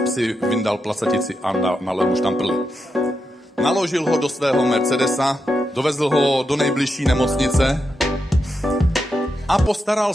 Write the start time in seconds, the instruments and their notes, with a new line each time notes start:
0.42 synth stab B3 C#4 F#4 C#5
1.05 synth stab B3 C#4 F#4 C#5
1.54 synth stab B3 C#4 F#4 C#5
2.00 synth stab B3 D4 F#4 C#5
2.49 synth stab B3 D4 F#4 C#5
2.95 synth stab B3 D4 F#4 C#5
3.58 synth stab B3 D4 F#4 C#5
4.06 synth stab B3 D4 F#4 C#5
4.53 synth stab B3 D4 F#4 C#5
5.01 synth stab B3 D4 F#4 C#5
5.47 synth stab B3 D4 F#4 C#5
6.11 synth stab B3 D4 F#4 C#5
6.59 synth stab B3 D4 F#4 C#5
7.06 sub bass G1, synth stab B3 D4 G4 D5, kick, closed hi-hat
7.54 sub bass F#1, synth stab B3 D4 G4 D5, kick
7.69 closed hi-hat
8.00 sub bass G1, synth stab B3 D4 G4 D5, finger snap, snare
8.32 sub bass G1, kick, closed hi-hat
8.64 synth stab B3 D4 G4 D5
8.80 sub bass A1, kick
8.95 finger snap, snare, closed hi-hat
9.12 synth stab B3 D4 G4 D5
9.27 sub bass E1
9.58 sub bass F#1, synth stab B3 C#4 F#4 C#5, kick, closed hi-hat